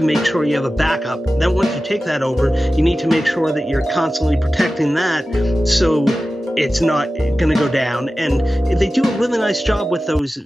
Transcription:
0.00 2.29 A#3 medium
0.00 2.31 F4 medium
0.00 0.17 G#4 medium
0.00 2.33 G#4 medium
0.00 2.35 C5 medium
0.00 2.36 D5 medium
0.00 closed hi-hat soft
0.15 0.50 A#4 medium
0.15 snare loud
0.15 closed hi-hat medium
0.37 closed hi-hat soft
0.50 0.90 C5 medium
0.50 closed hi-hat medium
0.76 0.87 G#1 medium
0.76 closed hi-hat soft
0.88 1.24 D5 medium
0.88 closed hi-hat medium
1.11 closed hi-hat soft
1.26 1.58 C2 medium
1.26 1.59 A#4 medium
1.26 closed hi-hat medium
1.49 closed hi-hat soft
1.59 1.63 C#5 medium
1.59 snare loud
1.59 closed hi-hat medium
1.64 2.01 D5 medium
1.85 closed hi-hat soft
2.01 2.33 C5 medium
2.01 closed hi-hat medium
2.24 closed hi-hat soft
2.31 5.26 C4 medium
2.31 5.27 G4 medium
2.31 2.37 B4 medium
2.36 2.91 C2 loud
2.36 5.28 A#4 medium
2.36 3.47 C5 loud
2.36 5.30 C5 medium
2.36 closed hi-hat medium
2.42 5.32 D#4 medium
2.42 5.33 F5 medium
2.59 closed hi-hat soft
2.72 closed hi-hat medium
2.97 closed hi-hat soft
3.11 snare loud
3.11 closed hi-hat medium
3.33 closed hi-hat soft
3.44 3.48 D#5 medium
3.44 closed hi-hat medium
3.49 3.81 D5 medium
3.73 3.83 A#1 medium
3.73 closed hi-hat soft
3.81 3.85 F5 medium
3.81 closed hi-hat medium
3.86 4.62 D#5 loud
4.08 closed hi-hat soft
4.22 4.54 D2 medium
4.22 closed hi-hat medium
4.45 closed hi-hat soft
4.58 4.97 A#4 medium
4.58 snare loud
4.58 closed hi-hat medium
4.81 closed hi-hat soft
4.97 5.31 G4 medium
4.97 closed hi-hat medium
5.20 closed hi-hat soft
5.26 8.22 A#3 medium
5.26 8.23 F4 medium
5.32 5.87 A#1 loud
5.32 8.25 G#4 medium
5.32 6.10 G#4 loud
5.32 closed hi-hat medium
5.37 8.27 C5 medium
5.37 8.29 D5 medium
5.55 closed hi-hat soft
5.68 closed hi-hat medium
5.93 closed hi-hat soft
6.07 6.46 A#4 medium
6.07 snare loud
6.07 closed hi-hat medium
6.30 closed hi-hat soft
6.42 closed hi-hat medium
6.47 6.63 C5 medium
6.69 6.80 G#1 medium
6.69 closed hi-hat soft
6.80 7.16 D5 medium
6.80 closed hi-hat medium
7.04 closed hi-hat soft
7.19 7.51 C2 medium
7.19 7.52 A#4 medium
7.19 closed hi-hat medium
7.41 closed hi-hat soft
7.52 7.56 D#5 medium
7.52 snare loud
7.52 closed hi-hat medium
7.57 7.94 D5 medium
7.78 closed hi-hat soft
7.93 8.26 C5 medium
7.93 closed hi-hat medium
8.17 closed hi-hat soft
8.23 10.19 C4 medium
8.23 10.19 G4 medium
8.23 8.30 B4 medium
8.28 8.84 C2 loud
8.28 10.19 A#4 medium
8.28 10.19 C5 medium
8.28 9.44 C5 medium
8.28 closed hi-hat medium
8.34 10.19 D#4 medium
8.34 10.19 F5 medium
8.51 closed hi-hat soft
8.65 closed hi-hat medium
8.90 closed hi-hat medium
9.03 snare loud
9.03 closed hi-hat medium
9.26 closed hi-hat soft
9.39 9.76 D5 medium
9.39 closed hi-hat medium
9.65 9.76 A#1 medium
9.65 closed hi-hat soft
9.76 10.19 D#5 medium
9.76 closed hi-hat medium
10.00 closed hi-hat soft
10.15 10.19 D2 medium
10.15 closed hi-hat medium

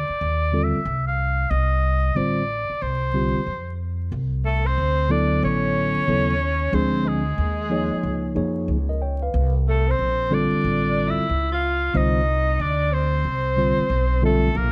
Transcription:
0.00 0.65 D5 medium
0.09 muted upright bass stroke soft
0.21 0.71 D#2 medium
0.52 0.78 D3 medium
0.52 0.78 G3 medium
0.52 0.79 C4 medium
0.52 0.79 F4 soft
0.52 0.79 A4 medium
0.64 1.06 E5 medium
0.74 muted upright bass stroke soft
0.85 1.48 C2 medium
1.07 1.52 F5 medium
1.50 2.13 C2 loud
1.50 2.18 D#5 loud
2.15 2.67 A1 medium
2.15 2.41 D3 medium
2.15 2.41 G3 medium
2.15 2.41 C4 medium
2.15 2.42 F4 medium
2.15 2.42 C5 medium
2.15 2.84 D5 medium
2.70 muted upright bass stroke soft
2.82 3.32 C2 medium
2.82 3.80 C5 medium
3.13 3.39 D3 medium
3.13 3.39 G3 medium
3.13 3.39 C4 medium
3.13 3.40 F4 medium
3.13 3.40 G4 medium
3.35 muted upright bass stroke soft
3.46 4.08 F2 medium
4.12 4.74 C2 medium
4.45 4.67 A3 medium
4.45 4.68 A4 medium
4.65 5.12 C4 medium
4.65 5.13 C5 loud
4.78 5.39 D2 medium
5.09 6.02 D3 medium
5.09 6.03 F#3 medium
5.09 6.03 B3 medium
5.09 5.42 D4 medium
5.09 6.03 E4 medium
5.09 6.03 A4 medium
5.09 5.43 D5 medium
5.43 5.93 A1 medium
5.43 6.75 C#4 medium
5.43 6.77 C#5 loud
5.96 muted upright bass stroke soft
6.07 6.70 D#2 medium
6.07 6.33 C#3 medium
6.07 6.33 F#3 medium
6.07 6.33 B3 medium
6.07 6.33 E4 medium
6.07 6.34 A4 medium
6.72 7.35 D2 loud
6.72 7.22 F3 medium
6.72 7.22 G#3 medium
6.72 7.22 C4 medium
6.72 7.07 C4 medium
6.72 7.22 D4 medium
6.72 7.22 G#4 medium
6.72 7.10 C5 loud
7.06 8.36 G#3 medium
7.06 8.37 G#4 medium
7.38 7.88 D#2 medium
7.70 8.34 F3 medium
7.70 8.34 A#3 medium
7.70 8.35 D#4 medium
7.70 8.35 G#4 medium
7.70 8.36 C#5 medium
7.91 muted upright bass stroke soft
8.03 8.34 C#2 medium
8.35 8.67 F2 medium
8.35 8.76 F3 medium
8.35 8.76 A#3 medium
8.35 8.77 D#4 medium
8.35 8.77 G#4 medium
8.35 8.69 C#5 medium
8.68 9.30 C#2 medium
8.89 9.01 A#4 medium
8.89 9.01 D#5 medium
9.02 9.21 C#5 medium
9.02 9.21 G5 medium
9.22 9.53 B4 medium
9.22 9.53 F5 medium
9.34 9.96 C2 loud
9.68 9.89 A3 medium
9.68 9.92 A4 medium
9.88 10.34 C4 medium
9.88 10.36 C5 medium
9.99 10.49 A#1 medium
10.30 11.24 D3 medium
10.30 11.24 G3 medium
10.30 11.24 C4 medium
10.30 11.09 D4 medium
10.30 11.25 F4 medium
10.30 11.25 A4 medium
10.34 11.12 D5 loud
10.52 muted upright bass stroke soft
10.64 11.15 A1 medium
11.08 11.51 E4 medium
11.08 11.52 E5 loud
11.17 muted upright bass stroke soft
11.29 11.91 C#2 medium
11.52 11.96 F4 medium
11.52 11.99 F5 loud
11.93 12.56 C2 medium
11.93 12.19 D3 medium
11.93 12.20 G3 medium
11.93 12.20 C4 medium
11.93 12.62 D#4 medium
11.93 12.20 F4 medium
11.93 12.20 C5 medium
11.93 12.63 D#5 loud
12.60 13.22 D2 medium
12.60 12.94 D4 medium
12.60 12.95 D5 loud
12.92 14.23 C4 medium
12.92 14.24 C5 medium
13.25 13.75 C2 medium
13.57 13.83 D3 medium
13.57 13.83 G3 medium
13.57 13.83 C4 medium
13.57 13.83 F4 medium
13.57 13.84 C5 medium
13.78 muted upright bass stroke soft
13.90 14.52 B1 medium
14.22 14.48 D3 medium
14.22 14.48 G3 medium
14.22 14.58 A3 medium
14.22 14.48 C4 medium
14.22 14.48 F4 medium
14.22 14.49 A4 medium
14.22 14.59 A4 medium
14.55 14.72 A#1 loud
14.55 14.72 A#3 medium
14.55 14.72 A#4 loud

